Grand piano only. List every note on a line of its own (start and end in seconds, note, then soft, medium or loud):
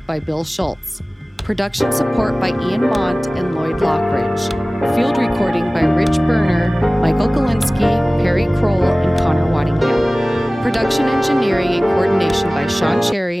1.80 2.77 A#2 medium
1.80 2.42 C4 medium
1.80 2.43 G4 medium
1.80 2.43 A#4 medium
1.80 2.43 D5 medium
2.81 3.43 C4 medium
2.81 3.43 G4 medium
2.81 3.43 A#4 soft
2.81 3.44 D5 medium
3.81 4.78 G2 medium
3.81 4.43 A#3 medium
3.81 4.43 G4 medium
3.81 4.43 A4 medium
3.81 4.44 F5 medium
4.81 5.78 A#2 medium
4.81 4.88 C#4 soft
4.81 5.44 G#4 medium
4.81 5.44 A#4 medium
4.81 5.44 F5 medium
4.88 5.47 D4 medium
5.14 5.46 A#5 soft
5.48 5.80 G#5 medium
5.81 6.78 D#3 medium
5.81 6.43 D#4 medium
5.81 5.88 F4 soft
5.81 6.44 D5 medium
5.81 6.44 F5 medium
5.87 6.46 G4 medium
6.82 7.78 G#2 medium
6.82 7.44 C4 medium
6.82 7.43 G#4 medium
6.82 7.44 A#4 medium
6.82 7.44 F#5 medium
7.81 8.43 D4 medium
7.81 8.44 F4 medium
7.81 8.44 A#4 medium
7.81 8.44 F5 medium
8.81 9.43 C4 medium
8.81 9.43 F4 medium
8.81 9.44 A4 medium
8.81 8.89 D5 medium
8.89 9.47 D#5 medium
9.15 9.78 F5 medium
9.81 10.78 A#2 soft
9.81 10.43 A#3 medium
9.81 9.88 C4 soft
9.81 10.43 G4 medium
9.81 10.44 C5 medium
9.88 10.46 D4 medium
10.81 11.43 A#3 medium
10.81 10.88 C#4 soft
10.81 11.44 G4 soft
10.81 11.44 A4 medium
10.88 11.47 D4 medium
11.81 12.77 G2 soft
11.81 12.43 G3 medium
11.81 11.88 A3 soft
11.81 12.43 F4 medium
11.81 12.44 A4 medium
11.88 12.46 A#3 medium
12.81 13.12 A#2 medium
12.81 13.12 G#3 medium
12.81 13.12 D4 soft
12.81 13.12 F4 soft
12.81 13.12 A#4 medium